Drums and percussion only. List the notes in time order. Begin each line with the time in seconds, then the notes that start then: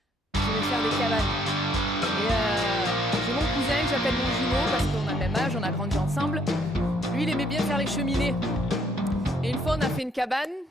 0.35 kick, closed hi-hat
0.63 closed hi-hat
0.91 cross-stick, closed hi-hat
1.19 kick, closed hi-hat
1.46 closed hi-hat
1.74 kick, closed hi-hat
2.02 cross-stick, closed hi-hat
2.29 kick, closed hi-hat
2.57 closed hi-hat
2.85 closed hi-hat
3.12 snare, closed hi-hat
3.41 kick, closed hi-hat
3.69 kick
3.83 kick
4.11 kick
4.24 kick
4.52 kick
4.66 snare
4.79 kick, crash
5.22 kick
5.35 snare, closed hi-hat
5.91 kick, closed hi-hat
6.47 snare, closed hi-hat
6.75 kick
7.02 closed hi-hat
7.58 snare, closed hi-hat
8.14 kick, closed hi-hat
8.44 snare
8.56 kick
8.71 snare, closed hi-hat
9.12 kick
9.26 kick, closed hi-hat
9.68 kick
9.82 snare, closed hi-hat